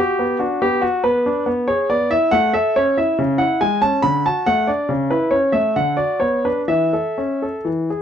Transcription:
0.00 0.21 F#4 soft
0.00 0.37 G4 medium
0.19 0.42 B3 soft
0.39 0.63 D4 soft
0.39 0.59 F#4 medium
0.62 0.84 B3 soft
0.62 0.81 G4 medium
0.81 1.02 F#4 medium
1.04 1.27 B3 soft
1.04 1.43 B4 medium
1.26 1.47 D4 soft
1.46 1.67 B3 medium
1.68 1.90 G#4 soft
1.68 1.87 C#5 medium
1.90 2.12 B3 soft
1.90 2.11 D5 medium
2.11 2.32 E4 soft
2.11 2.32 E5 medium
2.31 2.53 A3 medium
2.31 2.51 F#5 medium
2.53 2.77 A4 soft
2.53 2.75 E5 medium
2.76 2.99 C#4 soft
2.76 2.97 C#5 medium
2.98 3.19 E4 soft
2.98 3.16 E5 medium
3.18 3.39 C#3 medium
3.38 3.61 E4 soft
3.38 3.60 F#5 medium
3.61 3.84 G#3 soft
3.61 3.80 G#5 medium
3.82 4.04 C#4 soft
3.82 4.04 A5 medium
4.02 4.25 D3 medium
4.02 4.25 B5 medium
4.26 4.49 F#4 soft
4.26 4.45 A5 medium
4.46 4.69 A3 soft
4.46 4.68 F#5 medium
4.67 4.90 D4 soft
4.67 4.89 D5 medium
4.89 5.10 C#3 medium
5.10 5.34 E4 soft
5.10 5.32 B4 medium
5.31 5.55 C#4 soft
5.31 5.54 C#5 medium
5.52 5.76 A3 soft
5.52 5.73 E5 medium
5.76 5.98 D3 soft
5.76 5.96 F#5 medium
5.97 6.22 F#4 soft
5.97 6.18 D5 medium
6.20 6.46 B3 soft
6.20 6.45 C#5 medium
6.45 6.70 D4 soft
6.45 6.60 B4 medium
6.68 6.93 E3 soft
6.68 7.55 E5 medium
6.93 7.19 A4 soft
7.18 7.43 C#4 soft
7.42 7.66 A4 soft
7.65 7.88 E3 soft
7.90 8.01 G#4 soft

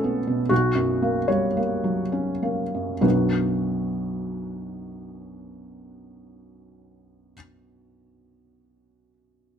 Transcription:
0.00 0.46 B1 soft
0.00 0.27 B2 soft
0.00 0.53 A3 soft
0.00 0.04 B3 soft
0.00 0.41 B3 soft
0.00 0.17 C#4 soft
0.00 0.50 A4 medium
0.00 0.53 B4 medium
0.27 0.51 B2 soft
0.49 2.99 B1 soft
0.49 1.29 F#4 medium
0.75 1.18 F#2 soft
1.02 1.46 A#3 soft
1.28 1.57 G3 soft
1.28 3.03 C#5 soft
1.57 2.02 A#3 soft
1.84 2.31 F#3 soft
2.12 2.61 C#4 soft
2.43 2.92 A#3 soft
2.74 3.00 F#2 soft
3.01 7.33 B1 soft
3.01 7.34 F#2 soft
3.01 7.34 F#3 soft
3.01 7.34 B3 soft
3.01 7.35 D4 soft
3.01 7.34 F#4 soft
3.01 7.34 B4 soft

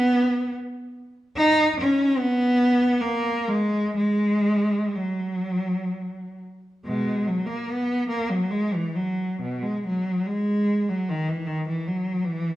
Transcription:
0.00 0.54 B3 loud
1.36 1.74 D#4 loud
1.80 2.19 C#4 medium
2.17 3.03 B3 loud
3.01 3.47 A#3 medium
3.48 3.95 G#3 medium
3.96 4.93 G#3 medium
4.96 6.41 F#3 medium
6.85 7.24 B2 medium
6.85 7.24 G#3 medium
7.27 7.48 F#3 medium
7.46 7.68 A#3 medium
7.69 8.10 B3 medium
8.09 8.30 A#3 medium
8.30 8.51 F#3 medium
8.51 8.73 G#3 medium
8.74 8.96 E3 medium
8.95 9.41 F#3 medium
9.42 9.64 B2 medium
9.62 9.85 G#3 medium
9.87 10.27 F#3 medium
10.27 10.86 G#3 medium
10.89 11.07 F#3 medium
11.09 11.27 D#3 medium
11.29 11.46 E3 medium
11.47 11.64 D#3 medium
11.69 11.85 E3 medium
11.87 12.23 F#3 medium
12.25 12.56 E3 medium

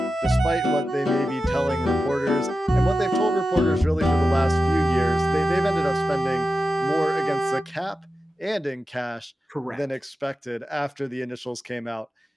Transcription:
0.00 0.25 E5 medium
0.24 0.38 B1 medium
0.24 0.31 F#5 loud
0.30 0.38 E5 loud
0.39 0.83 F#5 loud
0.64 0.86 G3 medium
0.64 0.86 B3 medium
0.64 0.86 E4 soft
0.64 0.86 F#4 medium
0.87 1.06 F#4 medium
1.06 1.27 G3 medium
1.06 1.27 B3 medium
1.06 1.27 E4 medium
1.06 1.27 F#4 medium
1.06 1.27 G4 medium
1.27 1.46 A4 medium
1.44 1.97 E2 medium
1.44 1.67 B4 loud
1.68 1.85 A4 medium
1.85 2.07 G3 medium
1.85 2.07 B3 soft
1.85 2.07 E4 soft
1.85 2.07 F#4 medium
1.85 2.08 G4 medium
2.08 2.27 B4 medium
2.27 2.48 G3 medium
2.27 2.48 B3 soft
2.27 2.48 E4 medium
2.27 2.48 F#4 medium
2.27 2.49 A4 medium
2.48 2.66 G4 medium
2.68 2.83 B1 medium
2.68 3.75 F#4 loud
3.12 3.35 G3 medium
3.12 3.35 B3 soft
3.12 3.35 E4 medium
3.12 3.35 F#4 medium
3.56 3.77 F#2 medium
3.56 3.80 G3 medium
3.56 3.80 B3 medium
3.56 3.80 E4 medium
3.56 3.80 F#4 medium
3.81 4.00 E2 medium
4.01 8.29 E2 medium
4.01 8.28 G3 medium
4.01 8.29 B3 medium
4.01 8.29 E4 medium
4.01 7.58 G4 loud
4.05 8.30 F#5 medium

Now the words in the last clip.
despite what they may be telling reporters and what they've told reporters really for the last few years. They they've ended up spending more against the cap and in cash Correct. than expected after the initials came out.